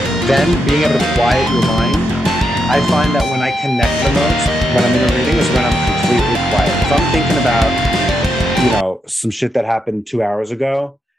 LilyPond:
<<
  \new Staff \with { instrumentName = "Overdriven electric guitar" } { \time 4/4 \key ees \lydian \tempo 4 = 191 bes'8 f'4 r8 bes'8 ees''8 f''4 | aes''8 c'''8 c'''4 r4 a''8 bes''8~ | bes''8 c'''4. g''2 | ees''8 g''8 f''4 ees''4. d''8 |
c''8 bes'4 g''4. g''8 a''8 | f''8 f''8 f''8 g''8 a''8 f''4 f''8~ | f''4. d''8 c''4 g''8 a''8 | }
  \new Staff \with { instrumentName = "Distorted electric guitar" } { \time 4/4 \key ees \lydian <f bes>8 <f bes>8 <f bes>8 <f bes>8 <ees bes ees'>8 <ees bes>8 <ees bes ees'>8 <ees bes ees'>8 | <f a c'>8 <f a>8 <f a>8 <f a>8 <f a>8 <f a>8 <f a c'>8 <f bes d'>8 | <f bes>8 <f bes>8 <f bes>8 <f bes>8 r2 | <ees g bes ees'>4. <ees g bes ees'>2~ <ees g bes ees'>8 |
<ees g bes ees'>4. <ees g bes ees'>2 <f, c f a c'>8~ | <f, c f a c'>4 <f, c f a c'>2~ <f, c f a c'>8 <f, c f a c'>8~ | <f, c f a c'>4 <f, c f a c'>2~ <f, c f a c'>8 r8 | }
  \new Staff \with { instrumentName = "Picked electric bass" } { \clef bass \time 4/4 \key ees \lydian f,,8 f,,8 f,,4 ees,8 ees,8 ees,8 ees,8 | f,,8 f,,8 f,,4 f,,8 f,,8 f,,8 f,,8 | f,,8 f,,8 f,4 r2 | ees,8 ees,8 ees,8 ees,8 ees,8 ees,8 g,8 ees,8 |
ees,8 ees,8 ees,8 ees,8 ees,8 ees,8 g,8 f,,8 | f,,8 f,,8 f,,8 f,,8 f,,8 f,,8 a,,8 f,,8 | f,,8 f,,8 f,,8 f,,8 f,,8 f,,8 a,,8 f,,8 | }
  \new DrumStaff \with { instrumentName = "Drums" } \drummode { \time 4/4 cymc8 cymc8 <cymc sn>8 <cymc bd>8 <cymc bd>8 cymc8 <cymc sn>8 <cymc bd>8 | <cymc bd>8 cymc8 <cymc sn>8 <cymc bd>8 <cymc bd>8 cymc8 <cymc sn>8 <cymc bd>8 | cymc8 cymc8 <cymc sn>8 <cymc bd>8 <cymc bd>4 r4 | <cymc bd>8 cymc16 bd16 <cymc sn>8 <cymc bd>8 <cymc bd>8 <cymc bd>8 <cymc sn>8 cymc8 |
<cymc bd>8 cymc16 bd16 <cymc sn>8 <cymc bd>8 <cymc bd>8 <cymc bd>8 <cymc sn>8 <cymc bd>8 | cymc8 cymc16 bd16 <cymc sn>8 <cymc bd>8 <cymc bd>8 <cymc bd>8 <cymc sn>8 cymc8 | <cymc bd>8 cymc16 bd16 <cymc sn>8 <cymc bd>8 <cymc bd>8 <cymc bd>8 <cymc sn>8 cymc8 | }
>>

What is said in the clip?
Then being able to quiet your mind. I find that when I connect the most when I'm in a reading is when I'm completely quiet. If I'm thinking about, you know, some shit that happened two hours ago,